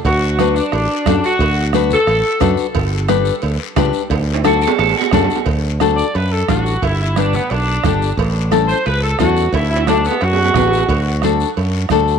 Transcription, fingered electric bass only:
\new Staff \with { instrumentName = "Fingered electric bass" } { \clef bass \time 4/4 \key d \major \tempo 4 = 177 d,2 a,,8 r8 fis,8 r8 | d,2 a,,8 r8 fis,8 r8 | g,,2 d,8 r8 cis,8 r8 | d,2 a,,8 r8 fis,8 r8 |
d,2 fis,4 a,,4 | g,,2 b,,4 g,,4 | a,,2 cis,4 e,4 | d,2 fis,4 a,,4 |
d,2 fis,4 d,4 | }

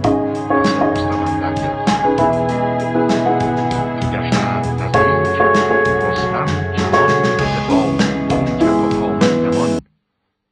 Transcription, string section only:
\new Staff \with { instrumentName = "String section" } { \clef bass \time 4/4 \key cis \minor \tempo 4 = 98 << { gis'1~ | gis'1 | fis'1 | r1 | } \\ { <cis dis dis'>2.~ <cis dis dis'>8 <b, e e'>8~ | <b, e e'>1 | <cis fis a>1 | r1 | } >> }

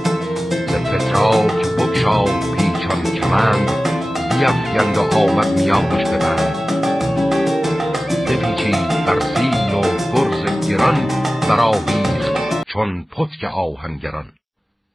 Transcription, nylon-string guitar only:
\new Staff \with { instrumentName = "Nylon-string guitar" } { \time 4/4 \key f \major \tempo 4 = 95 << { <c' e' a'>8. <c' e' a'>8. <c' e' a'>16 r16 <c' e' a'>8 r16 <c' e' a'>8. <c' e' a'>8 | <c' e' a'>8. <c' e' a'>8. <c' e' a'>16 r16 <c' e' a'>8. <c' e' a'>8. <c' e' a'>16 r16 | <g cis' e'>8 <g cis' e'>8 r16 <g cis' e'>8. <g cis' e'>16 r16 <g cis' e'>8 r16 <g cis' e'>8. | <f c' e'>8 r16 <f c' e'>8. <f c' e'>8 <f c' e'>8. <f c'>8. <f c' e'>16 r16 |
<g c' ees'>16 r16 <g c' ees'>8. <g c' ees'>8. <a c' fis'>8. <a c' fis'>8 <a c' fis'>8 <d' f' bes'>16 | } \\ { f4 c4 f4 c4 | f4 c4 f4 c4 | a,4 e4 a,4 e4 | d4 a,4 d4 a,4 |
a,4 a,4 d4 a,4 | } >> }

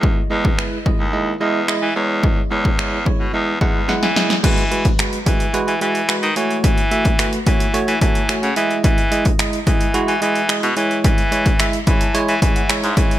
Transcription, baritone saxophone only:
\new Staff \with { instrumentName = "Baritone saxophone" } { \clef bass \time 4/4 \key e \major \tempo 4 = 109 e,8 e,8. r8 dis,8. e,8. e16 e,8~ | e,8 e,4~ e,16 b,16 e,8 e,8. e8. | e4 r8 e8. e16 e8. dis16 e8 | e4. e8. e16 e8. cis16 e8 |
e4 r8 e8. e16 e8. b,16 e8 | e4. e8. e16 e8. gis,16 e8 | }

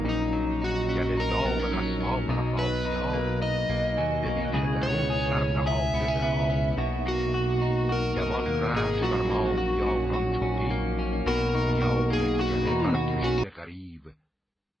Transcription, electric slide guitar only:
\new Staff \with { instrumentName = "Electric slide guitar" } { \time 4/4 \key b \major \tempo 4 = 107 dis'4 fis'4 ais'4 r4 | r8 b'4. dis''2 | r8 cis''4. e''2 | r8 fis'4. ais'4. gis'8 |
fis'2. r4 | ais'4. gis'8 fis'4 r8 fis'8 | }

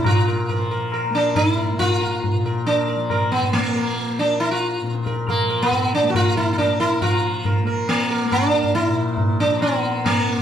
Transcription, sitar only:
\new Staff \with { instrumentName = "Sitar" } { \time 4/4 \key bes \major \tempo 4 = 138 << { r8 bes'8 bes'8 bes'8 bes'8 r4 bes'8 | r8 bes'8 r8 bes'8 r8 bes'8 bes'8 r8 | r8 bes'8 r2 r8 bes'8 | bes'8 bes'8 r4 bes'8 bes'8 bes'8 bes'8 |
r4 bes'8 bes'8 r8 bes'8 r8 bes'8 | r1 | } \\ { f'4. r4 d'8 e'4 | f'2 d'4. ces'8 | bes4. d'8 e'16 f'4. r16 | bes8. ces'8. d'16. ges'32 f'8 e'16. e'32 d'8 e'8 |
f'4. r8 bes4 d'4 | e'4. d'8 ces'4 bes4 | } >> }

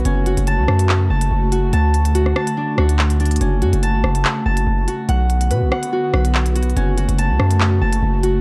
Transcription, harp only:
\new Staff \with { instrumentName = "Harp" } { \time 4/4 \key fis \minor \tempo 4 = 143 cis'8 fis'8 a''4. a''4 fis'8 | a''4 fis'8 a''8 d'8 fis'4 d'8 | cis'8 fis'8 a''4. a''4 fis'8 | fis''4 b'8 fis''8 fis'8 b'4 fis'8 |
cis'8 fis'8 a''4. a''4 fis'8 | }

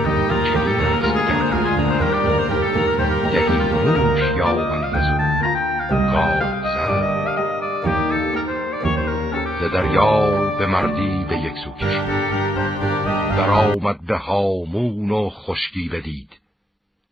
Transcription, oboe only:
\new Staff \with { instrumentName = "Oboe" } { \time 4/4 \key g \minor \tempo 4 = 123 ees'8 f'8 g'16 a'8 bes'16 bes'16 aes'8 c''16 bes'16 aes'8 c''16 | bes'16 d''8 c''16 bes'16 a'8 bes'16 c''16 bes'8 a'16 g'16 f'8 ees'16 | bes'8 c''8 d''16 ees''8 f''16 g''8 a''8 bes''16 g''8 f''16 | ees''8 g''8 f''8 ees''8 d''16 ees''8 f''16 ees''8 d''8 |
g'8 a'8 bes'16 c''8 d''16 des''16 c''16 bes'8 a'16 g'8 c''16 | d''2. r4 | bes'8 a'8 bes'8 c''8 d''8 ees''8 f''8 ees''8 | }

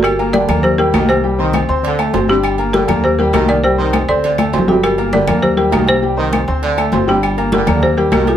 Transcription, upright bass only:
\new Staff \with { instrumentName = "Upright bass" } { \clef bass \time 4/4 \key g \minor \tempo 4 = 200 g,,4. ees,4. c,4~ | c,4. d,4. g,,4~ | g,,4. ees,4. c,4~ | c,4. d,4. g,,4~ |
g,,4. ees,4. c,4~ | c,4. d,4. g,,4~ | g,,4. ees,4. c,4 | }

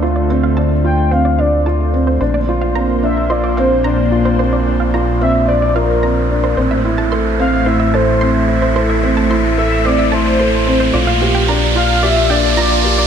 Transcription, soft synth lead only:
\new Staff \with { instrumentName = "Soft synth lead" } { \time 4/4 \key a \phrygian \tempo 4 = 110 r4. g''8 f''8 d''4. | r4. e''8 d''8 c''4. | r4. e''8 d''8 bes'4. | r4. f''8 e''8 c''4. |
r4. e''8 d''8 c''4. | r4. f''8 e''8 d''4. | }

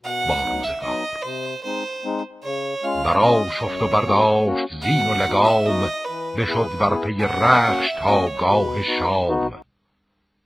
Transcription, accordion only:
\new Staff \with { instrumentName = "Accordion" } { \time 3/4 \key b \major \tempo 4 = 150 b,4 <fis b dis'>8 r8 <fis b dis'>8 r8 | bis,4 <gis bis dis'>8 r8 <gis bis dis'>8 r8 | cis4 <gis cis' eis'>8 r8 <gis cis' eis'>8 r8 | fis,4 <ais cis' fis'>8 r8 <ais cis' fis'>8 r8 |
b,4 <b dis' fis'>8 r8 <b dis' fis'>8 r8 | e4 <b e' gis'>8 r8 <b e' gis'>8 r8 | fis,4 <ais cis' fis'>8 r8 <ais cis' fis'>8 r8 | b,4 <b dis' fis'>8 r8 <b dis' fis'>8 r8 | }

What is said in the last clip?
با روزگار. برا شفت و برداشت زین و لگام بشد بر پی رخش تا گاه شام.